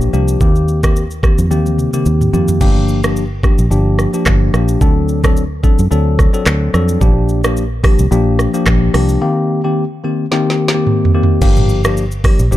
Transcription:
Already playing: F3 A#3 D4 G4
0.01 shaker
0.13 C2 F3 A#3 D4 G4, shaker
0.28 shaker
0.41 D#2 D#3 A#3 C4 G4, kick, shaker
0.56 shaker
0.68 shaker
0.83 D#3 A#3 C4 G4, kick, cross-stick, shaker
0.96 shaker
1.11 shaker
1.23 D#3 A#3 C4 G4, kick, cross-stick, shaker
1.38 F2, shaker
1.50 D#2 D#3 A#3 C4 G4, high tom, shaker
1.66 high tom, shaker
1.78 mid tom, shaker
1.93 D#3 A#3 C4 G4, mid tom, shaker
2.06 D#2, shaker
2.21 mid tom, shaker
2.33 F2 D#3 A#3 C4 G4, floor tom, shaker
2.48 floor tom, shaker
2.61 G1 F3 A#3 D4 G4, kick, crash, shaker
2.88 shaker
3.03 F3 A#3 D4 G4, cross-stick, shaker
3.16 shaker
3.43 F3 A#3 D4 G4, kick, cross-stick, shaker
3.58 A#1, shaker
3.71 G1 F3 A#3 D4 G4, shaker
3.99 cross-stick, shaker
4.13 F3 A#3 D4 G4, shaker
4.26 G1, kick, cross-stick, clap, shaker
4.53 A#1 F3 A#3 D4 G4, cross-stick, shaker
4.68 shaker
4.81 D2 F#3 C4 D4 A4, kick, shaker
5.09 shaker
5.23 F#3 C4 D4 A4, kick, cross-stick, shaker
5.37 shaker
5.63 F#3 C4 D4 A4, kick, shaker
5.79 F#2, shaker
5.91 D2 F#3 C4 D4 A4, shaker
6.19 kick, cross-stick, shaker
6.33 F#3 C4 D4 A4, shaker
6.46 D2, cross-stick, clap, shaker
6.73 F2 F#3 C4 D4 A4, cross-stick, shaker
6.89 shaker
7.01 A#1 F3 A#3 D4 G4, kick, shaker
7.29 shaker
7.44 F3 A#3 D4 G4, cross-stick, shaker
7.57 shaker
7.83 F3 A#3 D4 G4, kick, cross-stick, open hi-hat, shaker
7.99 C2, shaker
8.11 A#1 F3 A#3 D4 G4, shaker
8.39 cross-stick, shaker
8.54 F3 A#3 D4 G4, shaker
8.66 A#1, kick, cross-stick, clap, shaker
8.94 C2 F3 A#3 D4 G4, cross-stick, open hi-hat, shaker
9.09 shaker
9.21 D#3 A#3 C4 G4
9.64 D#3 A#3 C4 G4
10.04 D#3 A#3 C4 G4
10.31 D#3 A#3 C4 G4, snare
10.50 snare
10.68 snare
10.74 D#3 A#3 C4 G4
10.87 mid tom
11.05 floor tom
11.14 D#3 A#3 C4 G4
11.23 floor tom
11.41 G1 F3 A#3 D4 G4, kick, crash, shaker
11.56 mid tom, shaker
11.69 shaker
11.84 F3 A#3 D4 G4, cross-stick, shaker
11.97 shaker
12.12 shaker
12.24 F3 A#3 D4 G4, kick, cross-stick, open hi-hat, shaker
12.39 A#1, shaker
12.52 G1 F3 A#3 D4 G4, shaker

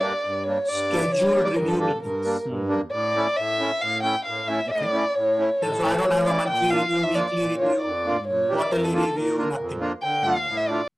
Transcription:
Already playing: G2
0.00 G3 A#3 D4 D5
0.25 G2
0.44 G3 A#3 D4 C#5
0.68 G2 D5
0.91 G3 A#3 D4
1.12 G2 C#5
1.35 G3 A#3 D4
1.45 D5
1.56 G2 A#4
1.67 A4
1.80 G3 A#3 D4 A4
2.03 G2 A#4
2.25 G3 A#3 D4
2.48 G2
2.69 G3 A#3 D4
2.91 A2 D5
3.16 A3 C#4 E4
3.36 A2 E5
3.60 A3 C#4 E4
3.81 A2 F5
4.03 A3 C#4 E4 G5
4.25 A2 F5
4.48 A3 C#4 E4 E5
4.71 A2 D5
4.93 A3 C#4 E4
5.15 A2 C#5
5.38 A3 C#4 E4
5.61 A2 A4
5.83 A3 C#4 E4
6.04 A2 C#5
6.26 A3 C#4 E4 D5
6.48 A#2 G5
6.70 A#3 D4 F4 F5
6.95 F2
7.03 E5
7.15 A#3 D4 F4 D5
7.38 A#2
7.58 A#3 D4 F4 C#5
7.81 F2 D5
8.06 A#3 D4 F4
8.27 A#2 C#5
8.49 A#3 D4 G4
8.57 D5 E5
8.71 F2 A#4
8.84 A4
8.94 A#3 D4 F4 A4
9.15 A#2 A#4
9.38 A#3 D4 F4
9.60 F2
9.81 A#3 D4 F4
10.02 D3 G5
10.23 A3 D4 F4 F5
10.49 A2
10.57 E5
10.68 A3 D4 F4 D5

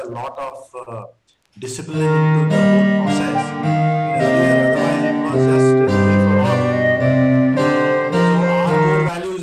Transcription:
1.93 D#3 A#4
2.50 G3 A#3 A#4 D#5
3.05 D3 A#3 A#4 F5
3.35 G5
3.63 D#3 F5
4.19 C3 A#3 G4 D#5
4.76 D3 A#3 G4 D5
5.03 D#5
5.32 C3 G4
5.87 G2 D#4 G4 C5
6.44 B2 D4 G4 D5
6.73 D#5
7.00 C3 D5
7.57 D3 C4 D#4 G4 C5
8.12 F3 C4 D#4 G4 A#4
8.40 C5
8.67 D#3 A#4

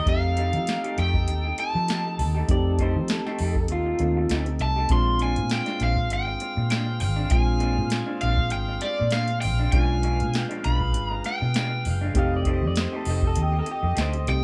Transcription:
Already playing: A3 D#4 G4 A4
0.05 F2 A3 C4 D#4 G4 F5, kick, closed hi-hat
0.37 F3 A3 D#4 G4, closed hi-hat
0.53 F3, muted clean electric guitar stroke, closed hi-hat
0.67 snare, closed hi-hat
0.84 F3 A3 D#4 G4, closed hi-hat
0.96 F2 F3 A3 D#4 G4 G5, closed hi-hat
1.14 muted clean electric guitar stroke, kick
1.28 D#2, muted clean electric guitar stroke, closed hi-hat
1.44 muted clean electric guitar stroke
1.58 A5, muted clean electric guitar stroke, closed hi-hat
1.74 F3, muted clean electric guitar stroke
1.88 F3 A3 D#4 G4, snare, closed hi-hat
2.06 muted clean electric guitar stroke
2.18 D#2, muted clean electric guitar stroke, open hi-hat
2.35 A3 D#4 G4
2.48 F2 A3 C4 D#4 G4 D5, kick, closed hi-hat
2.79 F3 A3 D#4 G4 C5, kick, closed hi-hat
2.96 F3, muted clean electric guitar stroke
3.08 A4, snare, closed hi-hat
3.26 F3 A3 D#4 G4, snare
3.39 F2 F3 A3 D#4, open hi-hat
3.43 G4
3.55 muted clean electric guitar stroke, kick
3.68 D#2 F4, muted clean electric guitar stroke, closed hi-hat
3.86 muted clean electric guitar stroke
3.99 D#2 A3 C4 D#4 A4, muted clean electric guitar stroke, closed hi-hat
4.17 muted clean electric guitar stroke
4.29 D2 F3 A3 D#4 G4, snare, closed hi-hat
4.46 muted clean electric guitar stroke, closed hi-hat
4.59 C2 A5, muted clean electric guitar stroke, closed hi-hat
4.76 A3 D#4 G4
4.89 A#1 A#2 G#3 C4 D4 F4 C6, kick, closed hi-hat
4.93 D4 G#4 C5 F5
5.19 A#2 G#3 C4 D4 G#5, closed hi-hat
5.36 A#2, muted clean electric guitar stroke, closed hi-hat
5.50 G5, snare, closed hi-hat
5.66 A#2 G#3 C4 D4, snare, closed hi-hat
5.79 A#1 A#2 G#3 C4 D4, snare, closed hi-hat
5.83 F5
5.96 muted clean electric guitar stroke, kick
6.10 G#1 G5, muted clean electric guitar stroke, closed hi-hat
6.27 muted clean electric guitar stroke
6.40 muted clean electric guitar stroke, closed hi-hat
6.57 A#2, muted clean electric guitar stroke
6.70 A#2 G#3 C4 D4 G5, snare, closed hi-hat
6.87 muted clean electric guitar stroke
7.00 G#1 G5, muted clean electric guitar stroke, open hi-hat
7.16 G#3 C4 D4
7.30 A#1 G#3 C4 D4 F4 G#5, kick, closed hi-hat
7.60 A#2 G#3 C4 D4, closed hi-hat
7.77 A#2, muted clean electric guitar stroke
7.90 snare, closed hi-hat
8.06 A#2 G#3 C4 D4
8.21 A#1 A#2 G#3 C4 D4 F5, closed hi-hat
8.38 muted clean electric guitar stroke, kick
8.50 G#1 G5, muted clean electric guitar stroke, closed hi-hat
8.68 muted clean electric guitar stroke
8.81 D5, muted clean electric guitar stroke, closed hi-hat
8.98 A#2, muted clean electric guitar stroke
9.11 A#2 G#3 C4 F5, snare, closed hi-hat
9.15 D4
9.28 muted clean electric guitar stroke, closed hi-hat
9.41 A#1 G5, muted clean electric guitar stroke, open hi-hat
9.59 G#3 C4 D4
9.72 B1 B2 F3 G#3 C#4 D4 F4 G#4 B4 G#5, kick, closed hi-hat
10.03 B2 F3 G#3 D4, closed hi-hat
10.19 B2, muted clean electric guitar stroke, closed hi-hat
10.34 G5, snare, closed hi-hat
10.49 B2 F3 G#3 D4, closed hi-hat
10.63 B1 B2 F3 G#3 D4 B5, closed hi-hat
10.80 muted clean electric guitar stroke, kick
10.94 G#1, muted clean electric guitar stroke, closed hi-hat
11.10 A#5, muted clean electric guitar stroke
11.24 G5, muted clean electric guitar stroke, snare, closed hi-hat
11.42 B2, muted clean electric guitar stroke
11.54 B2 F3 G#3 D4, snare, closed hi-hat
11.72 muted clean electric guitar stroke
11.85 F#1, muted clean electric guitar stroke, open hi-hat
12.01 F3 G#3 D4
12.14 F1 F3 A3 C4 D#4 G4 A4 D#5, kick, closed hi-hat
12.19 F5
12.36 D5
12.45 F3 A3 D#4 G4, kick, closed hi-hat
12.51 C5
12.62 F2, muted clean electric guitar stroke
12.67 D5
12.76 snare, closed hi-hat
12.81 C5
12.92 F3 A3 D#4 G4 A4
13.05 F1 F3 A3 D#4 G4, open hi-hat
13.10 C5
13.22 muted clean electric guitar stroke, kick
13.27 A4
13.36 D#2, muted clean electric guitar stroke, closed hi-hat
13.42 G4
13.52 muted clean electric guitar stroke
13.59 A4
13.66 muted clean electric guitar stroke, closed hi-hat
13.71 G4
13.83 F2, muted clean electric guitar stroke
13.95 D2 F3 A3 D#4 G4, snare, closed hi-hat
14.01 C5
14.13 muted clean electric guitar stroke, closed hi-hat
14.27 C2 A3 C4 D#4 G4 G5, muted clean electric guitar stroke, closed hi-hat

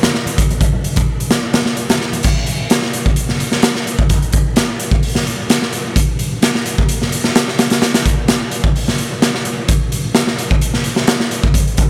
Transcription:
0.03 snare, closed hi-hat, high conga
0.14 snare
0.26 closed hi-hat, high conga
0.38 kick, closed hi-hat
0.50 closed hi-hat, high conga
0.61 kick, closed hi-hat
0.73 low conga
0.84 closed hi-hat
0.96 kick, closed hi-hat, low conga
1.20 closed hi-hat
1.31 snare, closed hi-hat
1.54 snare, closed hi-hat, high conga
1.66 snare
1.77 closed hi-hat
1.90 snare, closed hi-hat, high conga
2.01 snare
2.13 closed hi-hat, high conga
2.23 kick, closed hi-hat, crash
2.46 closed hi-hat
2.70 snare, closed hi-hat
2.82 snare
2.93 closed hi-hat
3.06 kick
3.16 closed hi-hat
3.29 snare
3.40 closed hi-hat
3.52 snare
3.62 snare, closed hi-hat
3.75 snare
3.87 closed hi-hat
3.99 kick
4.09 kick, closed hi-hat
4.22 closed hi-hat
4.32 kick, closed hi-hat
4.56 snare, closed hi-hat
4.79 closed hi-hat
4.91 kick
5.03 open hi-hat
5.15 snare
5.27 closed hi-hat
5.50 snare, closed hi-hat
5.62 snare
5.73 closed hi-hat
5.96 kick, closed hi-hat
6.19 closed hi-hat
6.42 snare, closed hi-hat
6.55 snare
6.66 closed hi-hat
6.78 kick
6.89 closed hi-hat
7.02 snare
7.12 closed hi-hat
7.24 snare
7.35 snare, closed hi-hat
7.48 snare
7.59 snare, closed hi-hat
7.70 snare, closed hi-hat
7.82 snare, closed hi-hat
7.94 snare, closed hi-hat
8.05 kick, closed hi-hat
8.28 snare, closed hi-hat
8.51 closed hi-hat
8.64 kick
8.76 open hi-hat
8.88 snare
8.98 closed hi-hat
9.22 snare, closed hi-hat
9.35 snare
9.45 closed hi-hat
9.68 kick, closed hi-hat
9.92 closed hi-hat
10.15 snare, closed hi-hat
10.27 snare
10.38 closed hi-hat
10.51 kick
10.61 closed hi-hat
10.74 snare
10.84 closed hi-hat
10.96 snare
11.07 snare, closed hi-hat
11.20 snare
11.31 closed hi-hat
11.44 kick
11.54 kick, closed hi-hat
11.67 closed hi-hat
11.77 kick, closed hi-hat

